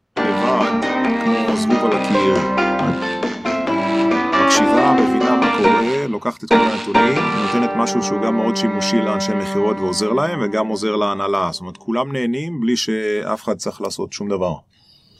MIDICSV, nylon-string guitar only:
0, 0, Header, 1, 3, 480
1, 0, Start_track
1, 0, Key_signature, -2, "minor"
1, 0, Tempo, 437318
1, 190, Time_signature, 4, 2, 24, 8
1, 7390, Tempo, 433839
1, 15701, End_track
2, 0, Start_track
2, 0, Title_t, "Nylon-string guitar"
2, 0, Program_c, 0, 24
2, 175, Note_on_c, 0, 50, 65
2, 187, Note_on_c, 0, 55, 70
2, 191, Note_on_c, 0, 58, 65
2, 194, Note_on_c, 0, 62, 67
2, 199, Note_on_c, 0, 67, 74
2, 643, Note_off_c, 0, 55, 0
2, 650, Note_off_c, 0, 58, 0
2, 653, Note_off_c, 0, 50, 0
2, 657, Note_on_c, 0, 55, 48
2, 662, Note_off_c, 0, 62, 0
2, 663, Note_on_c, 0, 58, 49
2, 664, Note_off_c, 0, 67, 0
2, 674, Note_on_c, 0, 62, 50
2, 680, Note_on_c, 0, 67, 52
2, 889, Note_off_c, 0, 67, 0
2, 893, Note_off_c, 0, 55, 0
2, 897, Note_off_c, 0, 58, 0
2, 898, Note_off_c, 0, 62, 0
2, 902, Note_on_c, 0, 67, 61
2, 911, Note_on_c, 0, 62, 53
2, 917, Note_on_c, 0, 58, 51
2, 926, Note_on_c, 0, 55, 53
2, 1126, Note_off_c, 0, 55, 0
2, 1132, Note_off_c, 0, 58, 0
2, 1136, Note_off_c, 0, 67, 0
2, 1139, Note_on_c, 0, 55, 47
2, 1141, Note_off_c, 0, 62, 0
2, 1145, Note_on_c, 0, 58, 49
2, 1155, Note_on_c, 0, 63, 50
2, 1157, Note_on_c, 0, 67, 52
2, 1605, Note_off_c, 0, 55, 0
2, 1611, Note_off_c, 0, 58, 0
2, 1611, Note_off_c, 0, 63, 0
2, 1617, Note_off_c, 0, 67, 0
2, 1855, Note_on_c, 0, 67, 64
2, 1862, Note_on_c, 0, 63, 56
2, 1872, Note_on_c, 0, 58, 55
2, 1876, Note_on_c, 0, 55, 52
2, 2093, Note_off_c, 0, 67, 0
2, 2097, Note_off_c, 0, 55, 0
2, 2097, Note_off_c, 0, 63, 0
2, 2097, Note_on_c, 0, 48, 65
2, 2102, Note_off_c, 0, 58, 0
2, 2102, Note_on_c, 0, 51, 66
2, 2112, Note_on_c, 0, 55, 70
2, 2115, Note_on_c, 0, 60, 68
2, 2121, Note_on_c, 0, 67, 69
2, 2566, Note_off_c, 0, 51, 0
2, 2575, Note_off_c, 0, 48, 0
2, 2580, Note_off_c, 0, 55, 0
2, 2580, Note_on_c, 0, 51, 42
2, 2584, Note_off_c, 0, 60, 0
2, 2587, Note_off_c, 0, 67, 0
2, 2593, Note_on_c, 0, 55, 44
2, 2599, Note_on_c, 0, 60, 50
2, 2602, Note_on_c, 0, 67, 46
2, 2808, Note_off_c, 0, 67, 0
2, 2812, Note_off_c, 0, 60, 0
2, 2816, Note_off_c, 0, 51, 0
2, 2821, Note_on_c, 0, 67, 61
2, 2823, Note_off_c, 0, 55, 0
2, 2826, Note_on_c, 0, 60, 58
2, 2836, Note_on_c, 0, 55, 52
2, 2842, Note_on_c, 0, 51, 53
2, 3050, Note_off_c, 0, 51, 0
2, 3055, Note_on_c, 0, 53, 45
2, 3057, Note_off_c, 0, 67, 0
2, 3059, Note_off_c, 0, 60, 0
2, 3062, Note_off_c, 0, 55, 0
2, 3066, Note_on_c, 0, 57, 46
2, 3073, Note_on_c, 0, 60, 53
2, 3078, Note_on_c, 0, 65, 48
2, 3529, Note_off_c, 0, 53, 0
2, 3533, Note_off_c, 0, 57, 0
2, 3533, Note_off_c, 0, 60, 0
2, 3538, Note_off_c, 0, 65, 0
2, 3783, Note_on_c, 0, 65, 63
2, 3789, Note_on_c, 0, 60, 57
2, 3795, Note_on_c, 0, 57, 56
2, 3801, Note_on_c, 0, 53, 51
2, 4018, Note_off_c, 0, 53, 0
2, 4019, Note_off_c, 0, 65, 0
2, 4022, Note_off_c, 0, 60, 0
2, 4022, Note_on_c, 0, 52, 70
2, 4025, Note_off_c, 0, 57, 0
2, 4030, Note_on_c, 0, 55, 72
2, 4036, Note_on_c, 0, 61, 75
2, 4041, Note_on_c, 0, 64, 74
2, 4484, Note_off_c, 0, 52, 0
2, 4492, Note_off_c, 0, 55, 0
2, 4497, Note_on_c, 0, 52, 49
2, 4498, Note_off_c, 0, 61, 0
2, 4504, Note_off_c, 0, 64, 0
2, 4505, Note_on_c, 0, 55, 50
2, 4511, Note_on_c, 0, 61, 49
2, 4517, Note_on_c, 0, 64, 45
2, 4729, Note_off_c, 0, 64, 0
2, 4736, Note_off_c, 0, 52, 0
2, 4738, Note_off_c, 0, 61, 0
2, 4740, Note_off_c, 0, 55, 0
2, 4742, Note_on_c, 0, 64, 63
2, 4751, Note_on_c, 0, 61, 52
2, 4763, Note_on_c, 0, 55, 53
2, 4978, Note_off_c, 0, 64, 0
2, 4983, Note_off_c, 0, 61, 0
2, 4986, Note_on_c, 0, 50, 46
2, 4988, Note_off_c, 0, 55, 0
2, 4993, Note_on_c, 0, 57, 50
2, 4999, Note_on_c, 0, 60, 53
2, 5009, Note_on_c, 0, 66, 50
2, 5450, Note_off_c, 0, 50, 0
2, 5456, Note_off_c, 0, 57, 0
2, 5459, Note_off_c, 0, 60, 0
2, 5463, Note_off_c, 0, 66, 0
2, 5705, Note_on_c, 0, 66, 60
2, 5715, Note_on_c, 0, 60, 58
2, 5725, Note_on_c, 0, 57, 50
2, 5939, Note_off_c, 0, 66, 0
2, 5944, Note_off_c, 0, 57, 0
2, 5944, Note_off_c, 0, 60, 0
2, 5944, Note_on_c, 0, 55, 90
2, 5948, Note_on_c, 0, 58, 87
2, 5954, Note_on_c, 0, 62, 88
2, 6102, Note_off_c, 0, 58, 0
2, 6103, Note_off_c, 0, 55, 0
2, 6103, Note_off_c, 0, 62, 0
2, 6185, Note_on_c, 0, 55, 89
2, 6187, Note_on_c, 0, 58, 86
2, 6190, Note_on_c, 0, 62, 84
2, 6341, Note_off_c, 0, 58, 0
2, 6342, Note_off_c, 0, 55, 0
2, 6344, Note_off_c, 0, 62, 0
2, 7148, Note_on_c, 0, 55, 87
2, 7148, Note_on_c, 0, 58, 83
2, 7150, Note_on_c, 0, 62, 81
2, 7301, Note_off_c, 0, 58, 0
2, 7302, Note_off_c, 0, 55, 0
2, 7302, Note_off_c, 0, 62, 0
2, 7623, Note_on_c, 0, 55, 86
2, 7628, Note_on_c, 0, 58, 84
2, 7635, Note_on_c, 0, 62, 86
2, 7781, Note_off_c, 0, 55, 0
2, 7782, Note_off_c, 0, 58, 0
2, 7782, Note_off_c, 0, 62, 0
2, 7858, Note_on_c, 0, 43, 70
2, 7866, Note_on_c, 0, 50, 67
2, 7871, Note_on_c, 0, 55, 65
2, 7882, Note_on_c, 0, 58, 73
2, 7883, Note_on_c, 0, 62, 73
2, 7890, Note_on_c, 0, 67, 71
2, 13082, Note_off_c, 0, 43, 0
2, 13090, Note_off_c, 0, 50, 0
2, 13094, Note_off_c, 0, 55, 0
2, 13105, Note_off_c, 0, 58, 0
2, 13107, Note_off_c, 0, 62, 0
2, 13113, Note_off_c, 0, 67, 0
2, 15701, End_track
3, 0, Start_track
3, 0, Title_t, "Muted nylon-string guitar strokes"
3, 1618, Note_on_c, 9, 29, 52
3, 1728, Note_off_c, 9, 29, 0
3, 3540, Note_on_c, 9, 29, 53
3, 3650, Note_off_c, 9, 29, 0
3, 5464, Note_on_c, 9, 29, 52
3, 5573, Note_off_c, 9, 29, 0
3, 15701, End_track
0, 0, End_of_file